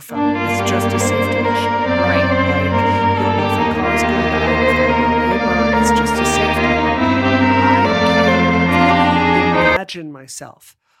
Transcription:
0.14 G2 A#3 D4 D5
0.37 F4
0.59 G4
1.01 C5
1.44 A#4
1.87 F#2 C4 D5
2.31 C5
2.73 G2 A#3 A#4
3.17 A4
3.38 G4
3.60 D#2 D#4 D#5
3.83 F4
4.04 G4
4.47 C5
4.89 A#4
5.30 D2 D5 F5
5.73 A#4
6.15 D#2 A#3 G4 D#5
6.57 F4
6.79 D#4
6.99 G2 C4 E4 E5
7.22 G4
7.43 A#4
7.84 F2 A3 D5 F5
8.27 C5
8.70 D4 F4 A#5
8.90 G4
9.13 G#4
9.55 D#2 D#4 C5 G5

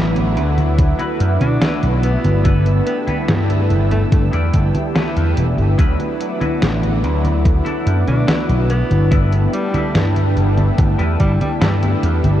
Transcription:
Already playing: A1 F#3 A3 B3 D4 E4 F#4 B4 F#5 D6 E6
0.16 closed hi-hat, high conga
0.36 D2 F#3 A3 B3 D4 E4, closed hi-hat
0.57 muted clean electric guitar stroke, closed hi-hat, high conga
0.78 muted clean electric guitar stroke, kick, closed hi-hat, high conga
0.99 E4 F#4 B4, closed hi-hat, high conga
1.20 F#2, closed hi-hat
1.40 B2 F#3 A3 B3 D4 F#4, closed hi-hat, high conga
1.61 E4 F#4 B4, snare, closed hi-hat, high conga
1.83 B1, closed hi-hat, high conga
2.03 B3, closed hi-hat
2.25 G1, closed hi-hat, high conga
2.44 G3 A3 B3 D4 E4 A4 B4 G5 A5, kick, closed hi-hat, high conga
2.66 closed hi-hat, high conga
2.86 B3, muted clean electric guitar stroke, closed hi-hat
3.07 B3 E4 A4 B4, muted slap bass stroke, closed hi-hat, high conga
3.28 G2, snare, closed hi-hat, high conga
3.50 closed hi-hat, high conga
3.70 G1 G3 A3 B3 D4 E4, closed hi-hat
3.91 A3, muted clean electric guitar stroke, closed hi-hat, high conga
4.11 G1 A3, muted clean electric guitar stroke, kick, closed hi-hat, high conga
4.32 E2 E4 A4 D5, closed hi-hat, high conga
4.54 G1, kick, closed hi-hat
4.73 G3 A3 B3 D4 G4, closed hi-hat, high conga
4.95 E4 A4 B4, snare, closed hi-hat, high conga
5.17 E2, closed hi-hat, high conga
5.37 E1, closed hi-hat
5.58 G1, closed hi-hat, high conga
5.77 D2 F#3 A3 B3 D4 E4 F#4 B4 F#5 D6, kick, closed hi-hat, high conga
6.00 closed hi-hat, high conga
6.20 muted clean electric guitar stroke, closed hi-hat
6.41 E4 F#4 B4, closed hi-hat, high conga
6.62 A1, snare, closed hi-hat, high conga
6.83 closed hi-hat, high conga
7.03 D2 F#3 A3 B3 D4 E4, closed hi-hat
7.24 muted clean electric guitar stroke, closed hi-hat, high conga
7.44 muted clean electric guitar stroke, kick, closed hi-hat, high conga
7.65 E4 F#4 A4, closed hi-hat, high conga
7.87 F#2, closed hi-hat
8.06 B2 F#3 A3 B3 D4 F#4, closed hi-hat, high conga
8.27 E4 F#4 B4, snare, closed hi-hat, high conga
8.49 B1, closed hi-hat, high conga
8.70 B3, closed hi-hat
8.91 G1, closed hi-hat, high conga
9.10 G3 A3 B3 D4 E4 A4 B4 G5 A5 E6, kick, closed hi-hat, high conga
9.33 closed hi-hat, high conga
9.53 G3, muted clean electric guitar stroke, closed hi-hat
9.74 E4 A4 B4, muted slap bass stroke, closed hi-hat, high conga
9.95 G2, snare, closed hi-hat, high conga
10.16 closed hi-hat, high conga
10.36 G1 G3 A3 B3 D4 E4, closed hi-hat
10.57 muted clean electric guitar stroke, closed hi-hat, high conga
10.78 G1, muted clean electric guitar stroke, kick, closed hi-hat, high conga
10.98 E2 E4 A4 B4, closed hi-hat, high conga
11.20 G1 G3, kick, closed hi-hat
11.39 G3 A3 B3 D4 G4, closed hi-hat, high conga
11.61 G2 G3 E4 A4 B4, snare, closed hi-hat, high conga
11.83 closed hi-hat, high conga
12.03 E2, closed hi-hat
12.24 G1, closed hi-hat, high conga

